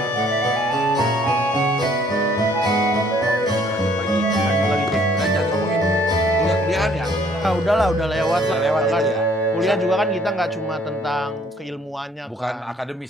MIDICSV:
0, 0, Header, 1, 5, 480
1, 0, Start_track
1, 0, Key_signature, 3, "major"
1, 0, Tempo, 558140
1, 855, Time_signature, 6, 3, 24, 8
1, 3742, Tempo, 589391
1, 5182, Tempo, 654308
1, 6142, Tempo, 713436
1, 9824, End_track
2, 0, Start_track
2, 0, Title_t, "Flute"
2, 0, Program_c, 0, 73
2, 128, Note_on_c, 0, 78, 79
2, 248, Note_off_c, 0, 78, 0
2, 253, Note_on_c, 0, 76, 64
2, 358, Note_on_c, 0, 78, 67
2, 370, Note_off_c, 0, 76, 0
2, 483, Note_on_c, 0, 80, 69
2, 496, Note_off_c, 0, 78, 0
2, 602, Note_on_c, 0, 81, 80
2, 615, Note_off_c, 0, 80, 0
2, 831, Note_off_c, 0, 81, 0
2, 837, Note_on_c, 0, 82, 75
2, 1075, Note_off_c, 0, 82, 0
2, 1080, Note_on_c, 0, 80, 77
2, 1319, Note_off_c, 0, 80, 0
2, 1325, Note_on_c, 0, 78, 72
2, 1558, Note_off_c, 0, 78, 0
2, 1563, Note_on_c, 0, 76, 64
2, 1799, Note_off_c, 0, 76, 0
2, 1803, Note_on_c, 0, 74, 64
2, 2041, Note_off_c, 0, 74, 0
2, 2051, Note_on_c, 0, 76, 74
2, 2167, Note_off_c, 0, 76, 0
2, 2182, Note_on_c, 0, 80, 68
2, 2284, Note_on_c, 0, 78, 79
2, 2297, Note_off_c, 0, 80, 0
2, 2528, Note_off_c, 0, 78, 0
2, 2540, Note_on_c, 0, 76, 70
2, 2592, Note_off_c, 0, 76, 0
2, 2666, Note_on_c, 0, 73, 67
2, 2775, Note_on_c, 0, 74, 75
2, 2788, Note_off_c, 0, 73, 0
2, 2901, Note_on_c, 0, 71, 66
2, 2914, Note_off_c, 0, 74, 0
2, 3014, Note_off_c, 0, 71, 0
2, 3019, Note_on_c, 0, 73, 57
2, 3073, Note_off_c, 0, 73, 0
2, 3255, Note_on_c, 0, 71, 57
2, 3492, Note_off_c, 0, 71, 0
2, 3505, Note_on_c, 0, 73, 71
2, 3621, Note_off_c, 0, 73, 0
2, 3628, Note_on_c, 0, 76, 72
2, 3739, Note_off_c, 0, 76, 0
2, 3744, Note_on_c, 0, 79, 81
2, 3862, Note_on_c, 0, 76, 69
2, 3874, Note_off_c, 0, 79, 0
2, 3976, Note_on_c, 0, 78, 68
2, 3988, Note_off_c, 0, 76, 0
2, 4204, Note_off_c, 0, 78, 0
2, 4209, Note_on_c, 0, 76, 73
2, 4441, Note_off_c, 0, 76, 0
2, 4454, Note_on_c, 0, 74, 65
2, 4580, Note_on_c, 0, 71, 61
2, 4592, Note_off_c, 0, 74, 0
2, 4692, Note_on_c, 0, 73, 61
2, 4704, Note_off_c, 0, 71, 0
2, 4808, Note_off_c, 0, 73, 0
2, 4812, Note_on_c, 0, 76, 65
2, 4935, Note_on_c, 0, 74, 64
2, 4947, Note_off_c, 0, 76, 0
2, 5187, Note_on_c, 0, 76, 68
2, 5198, Note_off_c, 0, 74, 0
2, 5426, Note_on_c, 0, 73, 70
2, 5437, Note_off_c, 0, 76, 0
2, 5727, Note_off_c, 0, 73, 0
2, 5897, Note_on_c, 0, 71, 44
2, 5954, Note_on_c, 0, 73, 35
2, 5965, Note_off_c, 0, 71, 0
2, 6015, Note_on_c, 0, 71, 47
2, 6026, Note_off_c, 0, 73, 0
2, 6627, Note_off_c, 0, 71, 0
2, 6631, Note_on_c, 0, 73, 61
2, 8745, Note_off_c, 0, 73, 0
2, 9824, End_track
3, 0, Start_track
3, 0, Title_t, "Violin"
3, 0, Program_c, 1, 40
3, 0, Note_on_c, 1, 74, 57
3, 854, Note_off_c, 1, 74, 0
3, 858, Note_on_c, 1, 73, 67
3, 1575, Note_on_c, 1, 71, 69
3, 1588, Note_off_c, 1, 73, 0
3, 3008, Note_off_c, 1, 71, 0
3, 3013, Note_on_c, 1, 73, 63
3, 4448, Note_on_c, 1, 69, 64
3, 4461, Note_off_c, 1, 73, 0
3, 5889, Note_off_c, 1, 69, 0
3, 5894, Note_on_c, 1, 68, 47
3, 6256, Note_off_c, 1, 68, 0
3, 6630, Note_on_c, 1, 69, 43
3, 8744, Note_off_c, 1, 69, 0
3, 9824, End_track
4, 0, Start_track
4, 0, Title_t, "Harpsichord"
4, 0, Program_c, 2, 6
4, 0, Note_on_c, 2, 47, 43
4, 0, Note_on_c, 2, 66, 35
4, 0, Note_on_c, 2, 69, 40
4, 117, Note_off_c, 2, 47, 0
4, 138, Note_on_c, 2, 45, 43
4, 353, Note_off_c, 2, 45, 0
4, 380, Note_on_c, 2, 47, 47
4, 594, Note_off_c, 2, 47, 0
4, 615, Note_on_c, 2, 49, 50
4, 804, Note_off_c, 2, 66, 0
4, 811, Note_off_c, 2, 69, 0
4, 817, Note_on_c, 2, 61, 42
4, 830, Note_off_c, 2, 49, 0
4, 831, Note_on_c, 2, 64, 42
4, 843, Note_on_c, 2, 66, 43
4, 856, Note_on_c, 2, 46, 47
4, 1069, Note_off_c, 2, 46, 0
4, 1091, Note_on_c, 2, 47, 43
4, 1306, Note_off_c, 2, 47, 0
4, 1332, Note_on_c, 2, 49, 44
4, 1527, Note_off_c, 2, 61, 0
4, 1534, Note_off_c, 2, 64, 0
4, 1534, Note_on_c, 2, 59, 46
4, 1540, Note_off_c, 2, 66, 0
4, 1544, Note_on_c, 2, 62, 42
4, 1545, Note_off_c, 2, 49, 0
4, 1555, Note_on_c, 2, 66, 41
4, 1570, Note_on_c, 2, 47, 52
4, 1783, Note_off_c, 2, 47, 0
4, 1811, Note_on_c, 2, 44, 43
4, 2026, Note_off_c, 2, 44, 0
4, 2047, Note_on_c, 2, 45, 53
4, 2242, Note_off_c, 2, 59, 0
4, 2252, Note_on_c, 2, 59, 44
4, 2253, Note_off_c, 2, 62, 0
4, 2261, Note_off_c, 2, 66, 0
4, 2263, Note_on_c, 2, 62, 38
4, 2265, Note_off_c, 2, 45, 0
4, 2277, Note_on_c, 2, 64, 41
4, 2291, Note_on_c, 2, 44, 44
4, 2508, Note_off_c, 2, 44, 0
4, 2532, Note_on_c, 2, 45, 45
4, 2749, Note_off_c, 2, 45, 0
4, 2771, Note_on_c, 2, 47, 40
4, 2973, Note_off_c, 2, 59, 0
4, 2978, Note_on_c, 2, 57, 46
4, 2979, Note_off_c, 2, 62, 0
4, 2986, Note_off_c, 2, 64, 0
4, 2989, Note_off_c, 2, 47, 0
4, 2994, Note_on_c, 2, 61, 43
4, 3007, Note_on_c, 2, 64, 42
4, 3019, Note_on_c, 2, 45, 46
4, 3234, Note_off_c, 2, 45, 0
4, 3255, Note_on_c, 2, 42, 49
4, 3473, Note_off_c, 2, 42, 0
4, 3496, Note_on_c, 2, 44, 45
4, 3689, Note_off_c, 2, 57, 0
4, 3699, Note_on_c, 2, 57, 42
4, 3705, Note_off_c, 2, 61, 0
4, 3715, Note_on_c, 2, 61, 42
4, 3716, Note_off_c, 2, 44, 0
4, 3716, Note_off_c, 2, 64, 0
4, 3727, Note_on_c, 2, 69, 44
4, 3739, Note_on_c, 2, 43, 45
4, 3949, Note_off_c, 2, 43, 0
4, 3970, Note_on_c, 2, 45, 40
4, 4182, Note_off_c, 2, 45, 0
4, 4207, Note_on_c, 2, 43, 47
4, 4400, Note_off_c, 2, 57, 0
4, 4410, Note_on_c, 2, 57, 42
4, 4412, Note_off_c, 2, 61, 0
4, 4418, Note_off_c, 2, 69, 0
4, 4422, Note_off_c, 2, 43, 0
4, 4422, Note_on_c, 2, 62, 37
4, 4434, Note_on_c, 2, 69, 45
4, 4449, Note_on_c, 2, 42, 41
4, 4662, Note_off_c, 2, 57, 0
4, 4665, Note_off_c, 2, 42, 0
4, 4691, Note_on_c, 2, 44, 48
4, 4910, Note_off_c, 2, 44, 0
4, 4935, Note_on_c, 2, 42, 40
4, 5145, Note_on_c, 2, 59, 40
4, 5147, Note_off_c, 2, 62, 0
4, 5154, Note_off_c, 2, 69, 0
4, 5157, Note_on_c, 2, 62, 35
4, 5159, Note_off_c, 2, 42, 0
4, 5168, Note_on_c, 2, 69, 39
4, 5182, Note_on_c, 2, 40, 43
4, 5388, Note_off_c, 2, 59, 0
4, 5390, Note_off_c, 2, 40, 0
4, 5412, Note_on_c, 2, 42, 40
4, 5624, Note_off_c, 2, 42, 0
4, 5644, Note_on_c, 2, 38, 40
4, 5854, Note_on_c, 2, 59, 38
4, 5857, Note_off_c, 2, 62, 0
4, 5862, Note_off_c, 2, 69, 0
4, 5863, Note_off_c, 2, 38, 0
4, 5867, Note_on_c, 2, 62, 37
4, 5877, Note_on_c, 2, 68, 37
4, 5889, Note_on_c, 2, 40, 39
4, 6115, Note_off_c, 2, 59, 0
4, 6116, Note_off_c, 2, 40, 0
4, 6135, Note_on_c, 2, 42, 36
4, 6357, Note_off_c, 2, 42, 0
4, 6384, Note_on_c, 2, 38, 38
4, 6597, Note_off_c, 2, 62, 0
4, 6602, Note_off_c, 2, 68, 0
4, 6605, Note_off_c, 2, 38, 0
4, 6627, Note_on_c, 2, 45, 41
4, 6675, Note_on_c, 2, 57, 35
4, 6719, Note_on_c, 2, 64, 38
4, 6769, Note_on_c, 2, 69, 41
4, 6815, Note_on_c, 2, 76, 39
4, 8742, Note_off_c, 2, 45, 0
4, 8789, Note_off_c, 2, 57, 0
4, 8834, Note_off_c, 2, 64, 0
4, 8883, Note_off_c, 2, 69, 0
4, 8929, Note_off_c, 2, 76, 0
4, 9824, End_track
5, 0, Start_track
5, 0, Title_t, "Cello"
5, 0, Program_c, 3, 42
5, 0, Note_on_c, 3, 47, 49
5, 136, Note_off_c, 3, 47, 0
5, 144, Note_on_c, 3, 45, 53
5, 380, Note_on_c, 3, 47, 49
5, 393, Note_off_c, 3, 45, 0
5, 622, Note_on_c, 3, 49, 53
5, 635, Note_off_c, 3, 47, 0
5, 848, Note_off_c, 3, 49, 0
5, 854, Note_on_c, 3, 46, 66
5, 1075, Note_off_c, 3, 46, 0
5, 1090, Note_on_c, 3, 47, 63
5, 1312, Note_off_c, 3, 47, 0
5, 1325, Note_on_c, 3, 49, 60
5, 1548, Note_off_c, 3, 49, 0
5, 1565, Note_on_c, 3, 47, 59
5, 1788, Note_off_c, 3, 47, 0
5, 1800, Note_on_c, 3, 44, 56
5, 2027, Note_off_c, 3, 44, 0
5, 2043, Note_on_c, 3, 45, 60
5, 2270, Note_off_c, 3, 45, 0
5, 2284, Note_on_c, 3, 44, 72
5, 2511, Note_off_c, 3, 44, 0
5, 2528, Note_on_c, 3, 45, 61
5, 2754, Note_off_c, 3, 45, 0
5, 2768, Note_on_c, 3, 47, 59
5, 2995, Note_off_c, 3, 47, 0
5, 3008, Note_on_c, 3, 45, 57
5, 3235, Note_off_c, 3, 45, 0
5, 3254, Note_on_c, 3, 42, 60
5, 3480, Note_off_c, 3, 42, 0
5, 3500, Note_on_c, 3, 44, 58
5, 3726, Note_off_c, 3, 44, 0
5, 3743, Note_on_c, 3, 43, 66
5, 3959, Note_off_c, 3, 43, 0
5, 3970, Note_on_c, 3, 45, 58
5, 4190, Note_off_c, 3, 45, 0
5, 4213, Note_on_c, 3, 43, 56
5, 4432, Note_off_c, 3, 43, 0
5, 4448, Note_on_c, 3, 42, 50
5, 4672, Note_off_c, 3, 42, 0
5, 4692, Note_on_c, 3, 44, 51
5, 4918, Note_off_c, 3, 44, 0
5, 4933, Note_on_c, 3, 42, 55
5, 5165, Note_off_c, 3, 42, 0
5, 5184, Note_on_c, 3, 40, 57
5, 5398, Note_off_c, 3, 40, 0
5, 5415, Note_on_c, 3, 42, 55
5, 5633, Note_off_c, 3, 42, 0
5, 5654, Note_on_c, 3, 38, 53
5, 5876, Note_off_c, 3, 38, 0
5, 5891, Note_on_c, 3, 40, 52
5, 6124, Note_off_c, 3, 40, 0
5, 6143, Note_on_c, 3, 42, 47
5, 6368, Note_off_c, 3, 42, 0
5, 6381, Note_on_c, 3, 38, 51
5, 6610, Note_off_c, 3, 38, 0
5, 6629, Note_on_c, 3, 45, 52
5, 8743, Note_off_c, 3, 45, 0
5, 9824, End_track
0, 0, End_of_file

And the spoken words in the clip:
dulu Oke, kita lanjut lagi. lanjut lagi cing Udah jangan ngomongin kuliah-kuliahan ya. iyalah udahlah udah lewat Udah lah lewat Kan itu ya. Kuliah Sa- juga kan kita nggak cuma tentang keilmuannya bukan kan. akademis